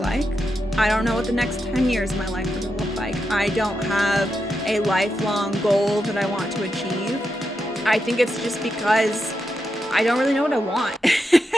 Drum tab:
HH |x-x-x-x-x-x-x-x-|x-x-x-x-x-x-x-x-|x-x-x-x-x-x-x-x-|x-x-x-x-x-x-x-x-|
TB |--x--xx---x--xx-|--x--xx---x--xx-|--x--xx---x--xx-|-xx--xx---x--xx-|
SD |o---o---o---o---|o---o---o---o---|o---o---o---o---|o---o---o---o---|

HH |x-x-x-x-x-x-x-x-|x-x-x-x-x-x-x-x-|x-x-x-x-x-x-x-x-|x-x-x-x---------|
TB |--x--xx---x--xx-|--x--xx---x--xx-|--x--xx---x--xx-|-xx--xx---------|
SD |o-o-o-o-o-o-o-o-|o-o-o-o-o-o-o-o-|oooooooooooooooo|oooooooo-----o--|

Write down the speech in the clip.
like. I don't know what the next 10 years of my life are going to look like. I don't have a lifelong goal that I want to achieve. I think it's just because I don't really know what I want.